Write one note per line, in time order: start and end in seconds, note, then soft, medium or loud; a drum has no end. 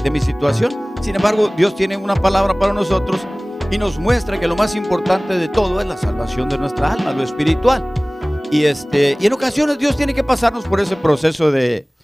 0.00 0.34 A1 loud
0.00 0.69 A3 medium
0.00 0.69 B3 medium
0.00 0.70 C#4 medium
0.00 0.71 E4 medium
0.00 1.63 F#4 loud
0.00 2.12 B4 medium
0.00 0.72 G#5 medium
0.00 2.12 G#5 medium
0.00 2.12 C#6 medium
0.00 closed hi-hat soft
0.22 muted clean electric guitar stroke soft
0.22 kick loud
0.22 closed hi-hat medium
0.48 0.63 A2 medium
0.48 0.84 C#4 loud
0.48 0.84 G#4 loud
0.48 0.84 A4 loud
0.48 0.84 B4 loud
0.48 closed hi-hat soft
0.69 2.10 A3 medium
0.69 2.10 B3 medium
0.69 2.10 C#4 medium
0.69 2.11 E4 medium
0.69 1.16 G#5 medium
0.69 2.11 G#5 medium
0.69 closed hi-hat medium
0.97 1.11 E1 medium
0.97 closed hi-hat soft
1.18 1.45 C#4 medium
1.18 1.45 G#4 medium
1.18 1.45 A4 medium
1.18 1.46 B4 loud
1.18 1.43 E5 medium
1.18 snare loud
1.18 closed hi-hat soft
1.45 2.12 E5 medium
1.45 snare soft
1.45 closed hi-hat soft
1.67 muted clean electric guitar stroke soft
1.67 closed hi-hat medium
1.93 closed hi-hat medium
2.15 2.76 E1 loud
2.15 2.84 G#3 medium
2.15 2.84 B3 medium
2.15 2.84 D4 medium
2.15 2.84 E4 medium
2.15 2.84 F#4 medium
2.15 5.51 G#4 medium
2.15 2.61 B4 loud
2.15 9.37 F#5 medium
2.15 muted clean electric guitar stroke loud
2.15 kick loud
2.15 closed hi-hat medium
2.41 muted clean electric guitar stroke medium
2.41 closed hi-hat soft
2.64 3.57 B4 loud
2.64 muted clean electric guitar stroke soft
2.64 closed hi-hat medium
2.89 3.05 B1 medium
2.89 4.52 G#3 medium
2.89 4.52 B3 medium
2.89 4.52 D4 medium
2.89 4.53 E4 medium
2.89 4.53 G#4 medium
2.89 closed hi-hat medium
3.13 snare loud
3.13 closed hi-hat medium
3.39 muted clean electric guitar stroke soft
3.39 closed hi-hat soft
3.60 4.69 E1 loud
3.60 3.87 E4 medium
3.60 3.87 F#4 medium
3.60 3.87 G#4 medium
3.60 3.88 D5 loud
3.60 closed hi-hat medium
3.87 closed hi-hat medium
4.09 5.51 G#4 loud
4.09 muted clean electric guitar stroke soft
4.09 kick loud
4.09 closed hi-hat medium
4.35 4.70 E4 loud
4.35 4.71 F#4 loud
4.35 4.71 G#4 loud
4.35 4.71 D5 loud
4.35 closed hi-hat soft
4.57 5.51 G#3 medium
4.57 5.51 B3 medium
4.57 5.52 D4 medium
4.57 5.52 E4 medium
4.57 5.52 F#4 medium
4.57 closed hi-hat medium
4.84 closed hi-hat soft
5.05 5.32 E4 medium
5.05 5.32 F#4 medium
5.05 5.32 G#4 medium
5.05 5.33 D5 loud
5.05 snare loud
5.05 closed hi-hat soft
5.33 closed hi-hat soft
5.53 5.87 D1 medium
5.53 6.13 E4 loud
5.53 6.13 F#4 medium
5.53 9.38 F#4 loud
5.53 6.13 B4 medium
5.53 11.21 B4 medium
5.53 6.13 D5 loud
5.53 7.46 E6 medium
5.53 closed hi-hat medium
5.81 closed hi-hat medium
6.02 6.63 D1 loud
6.02 6.71 A3 medium
6.02 6.71 B3 medium
6.02 6.71 D4 medium
6.02 6.71 E4 medium
6.02 6.72 F#4 medium
6.02 kick loud
6.02 closed hi-hat medium
6.28 muted clean electric guitar stroke medium
6.28 closed hi-hat soft
6.50 muted clean electric guitar stroke soft
6.50 closed hi-hat medium
6.76 6.92 A1 medium
6.76 8.38 A3 medium
6.76 8.39 B3 medium
6.76 8.39 D4 medium
6.76 8.40 E4 medium
6.76 8.40 A4 medium
6.76 closed hi-hat medium
6.99 snare loud
6.99 closed hi-hat medium
7.25 muted clean electric guitar stroke soft
7.25 closed hi-hat soft
7.47 8.08 D1 loud
7.47 7.74 E4 medium
7.47 7.74 F#4 medium
7.47 7.74 B4 medium
7.47 7.74 C#5 loud
7.47 9.39 F#6 medium
7.47 kick loud
7.47 closed hi-hat medium
7.74 closed hi-hat soft
7.95 muted clean electric guitar stroke soft
7.95 kick loud
7.95 closed hi-hat medium
8.21 8.37 D2 medium
8.21 8.57 E4 loud
8.21 8.57 F#4 loud
8.21 8.58 B4 loud
8.21 8.58 E5 loud
8.21 closed hi-hat soft
8.44 9.38 A3 medium
8.44 9.38 B3 medium
8.44 9.39 D4 medium
8.44 9.39 E4 medium
8.44 9.39 F#4 medium
8.44 closed hi-hat medium
8.71 closed hi-hat soft
8.92 9.19 E4 medium
8.92 9.19 F#4 medium
8.92 9.19 B4 medium
8.92 9.20 D5 loud
8.92 snare loud
8.92 closed hi-hat soft
9.19 snare soft
9.19 closed hi-hat soft
9.40 10.00 G#4 loud
9.40 10.00 A4 medium
9.40 10.00 B4 medium
9.40 10.00 C#5 loud
9.40 11.21 G#5 medium
9.40 11.21 C#6 medium
9.40 closed hi-hat medium
9.68 closed hi-hat medium
9.89 10.50 A1 loud
9.89 10.58 A3 medium
9.89 10.58 B3 medium
9.89 10.58 C#4 medium
9.89 10.59 E4 medium
9.89 10.35 B4 loud
9.89 10.59 G#5 medium
9.89 kick loud
9.89 closed hi-hat medium
10.15 muted clean electric guitar stroke medium
10.15 closed hi-hat soft
10.38 11.21 B4 loud
10.38 muted clean electric guitar stroke soft
10.38 closed hi-hat medium
10.63 10.79 E2 medium
10.63 11.21 A3 medium
10.63 11.21 B3 medium
10.63 11.21 C#4 medium
10.63 11.21 E4 medium
10.63 closed hi-hat medium
10.86 snare loud
10.86 closed hi-hat medium
11.12 muted clean electric guitar stroke soft
11.12 closed hi-hat soft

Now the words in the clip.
de mi situación. Sin embargo, Dios tiene una palabra para nosotros y nos muestra que lo más importante de todo es la salvación de nuestra alma, lo espiritual. Y, este, y en ocasiones Dios tiene que pasarnos por ese proceso de,